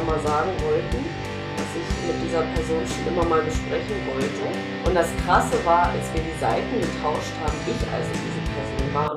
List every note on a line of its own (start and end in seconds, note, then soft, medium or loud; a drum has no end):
0.00 0.21 B1 medium
0.00 0.24 G2 medium
0.00 1.55 G2 medium
0.00 0.24 D3 medium
0.00 1.56 D3 medium
0.00 0.26 G3 loud
0.00 1.59 G3 loud
0.09 kick medium
0.25 0.53 G1 medium
0.25 0.57 G2 medium
0.25 0.58 D3 medium
0.25 0.59 G3 medium
0.25 snare loud
0.25 ride loud
0.58 0.86 G1 medium
0.58 0.92 G2 loud
0.58 0.92 D3 loud
0.58 0.93 G3 loud
0.58 kick medium
0.58 ride medium
0.92 1.19 G1 medium
0.92 1.24 G2 medium
0.92 1.24 D3 loud
0.92 1.26 G3 loud
0.92 kick loud
0.92 ride loud
1.24 1.52 G1 loud
1.24 1.55 G2 medium
1.24 1.56 D3 loud
1.24 1.57 G3 loud
1.24 ride medium
1.56 1.84 G1 loud
1.56 1.88 G2 medium
1.56 1.88 D3 loud
1.56 1.89 G3 loud
1.56 snare loud
1.56 ride loud
1.89 2.18 C2 loud
1.89 2.22 C3 medium
1.89 2.22 G3 loud
1.89 2.23 C4 loud
1.89 kick loud
1.89 crash loud
2.22 2.50 C2 loud
2.22 2.56 C3 loud
2.22 2.56 G3 loud
2.22 2.56 C4 loud
2.56 2.83 C2 medium
2.56 2.87 C3 medium
2.56 2.88 G3 medium
2.56 2.89 C4 loud
2.56 kick loud
2.56 snare soft
2.56 ride medium
2.88 3.16 C2 medium
2.88 3.21 C3 medium
2.88 3.22 G3 medium
2.88 3.23 C4 medium
2.88 snare loud
2.88 ride loud
3.22 3.49 G1 medium
3.22 3.54 C3 medium
3.22 3.54 G3 loud
3.22 3.55 C4 loud
3.22 kick medium
3.22 ride medium
3.55 3.82 C2 medium
3.55 3.86 C3 medium
3.55 3.87 G3 medium
3.55 3.88 C4 loud
3.55 kick loud
3.55 ride loud
3.87 4.15 C2 medium
3.87 4.19 C3 loud
3.87 4.19 G3 medium
3.87 4.20 C4 loud
3.87 ride medium
4.20 4.75 G2 loud
4.20 4.51 C3 loud
4.20 4.52 G3 loud
4.20 4.53 C4 loud
4.20 snare loud
4.20 ride loud
4.53 4.83 C3 medium
4.53 4.84 G3 loud
4.53 4.85 C4 medium
4.53 ride medium
4.85 5.13 C2 loud
4.85 5.17 C3 medium
4.85 5.17 G3 loud
4.85 5.19 C4 loud
4.85 kick loud
4.85 ride loud
5.18 5.46 E2 medium
5.18 5.50 C3 medium
5.18 5.50 G3 medium
5.18 5.51 C4 medium
5.18 kick loud
5.18 snare soft
5.18 ride medium
5.35 kick medium
5.51 5.78 C2 loud
5.51 5.82 C3 medium
5.51 5.83 G3 medium
5.51 5.83 C4 loud
5.51 snare loud
5.51 ride loud
5.83 6.12 C2 medium
5.83 6.15 C3 medium
5.83 6.15 G3 loud
5.83 6.16 C4 loud
5.83 kick medium
5.83 ride medium
6.16 6.44 C2 medium
6.16 6.49 C3 medium
6.16 6.49 G3 medium
6.16 6.49 C4 loud
6.16 kick loud
6.16 ride loud
6.48 6.76 C2 loud
6.48 6.81 C3 medium
6.48 6.82 G3 medium
6.48 6.82 C4 loud
6.48 ride medium
6.81 7.09 C2 loud
6.81 7.14 C3 medium
6.81 7.15 G3 loud
6.81 7.15 C4 loud
6.81 snare loud
6.81 ride loud
7.14 7.42 G#1 medium
7.14 7.46 C3 medium
7.14 7.46 G3 medium
7.14 7.46 C4 medium
7.14 ride medium
7.47 7.75 A1 loud
7.47 7.79 A2 loud
7.47 7.80 E3 loud
7.47 7.80 A3 loud
7.47 kick loud
7.47 crash loud
7.80 8.08 A1 medium
7.80 8.13 A2 medium
7.80 8.13 E3 medium
7.80 8.13 A3 medium
7.80 kick loud
7.80 snare soft
7.80 ride medium
8.13 8.40 A1 loud
8.13 8.44 A2 medium
8.13 8.45 E3 medium
8.13 8.46 A3 medium
8.13 snare loud
8.13 ride loud
8.46 8.74 E1 medium
8.46 8.77 A2 loud
8.46 8.77 E3 loud
8.46 8.78 A3 loud
8.46 kick medium
8.46 ride medium
8.78 9.06 A1 medium
8.78 9.08 A2 medium
8.78 9.08 E3 medium
8.78 9.08 A3 loud
8.78 kick loud
8.78 ride loud